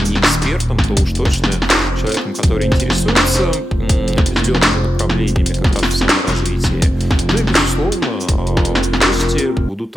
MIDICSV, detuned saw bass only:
0, 0, Header, 1, 2, 480
1, 0, Start_track
1, 0, Tempo, 365854
1, 1271, Time_signature, 4, 2, 24, 8
1, 12713, End_track
2, 0, Start_track
2, 0, Title_t, "Detuned saw bass"
2, 0, Program_c, 0, 39
2, 0, Note_on_c, 0, 27, 100
2, 1014, Note_off_c, 0, 27, 0
2, 1030, Note_on_c, 0, 32, 95
2, 1253, Note_off_c, 0, 32, 0
2, 1269, Note_on_c, 0, 29, 98
2, 2693, Note_off_c, 0, 29, 0
2, 3192, Note_on_c, 0, 29, 98
2, 4615, Note_off_c, 0, 29, 0
2, 4870, Note_on_c, 0, 29, 96
2, 5094, Note_off_c, 0, 29, 0
2, 5110, Note_on_c, 0, 29, 97
2, 6533, Note_off_c, 0, 29, 0
2, 6552, Note_on_c, 0, 29, 91
2, 7975, Note_off_c, 0, 29, 0
2, 8230, Note_on_c, 0, 29, 98
2, 8934, Note_off_c, 0, 29, 0
2, 8950, Note_on_c, 0, 29, 92
2, 10373, Note_off_c, 0, 29, 0
2, 10871, Note_on_c, 0, 29, 101
2, 12294, Note_off_c, 0, 29, 0
2, 12553, Note_on_c, 0, 29, 91
2, 12713, Note_off_c, 0, 29, 0
2, 12713, End_track
0, 0, End_of_file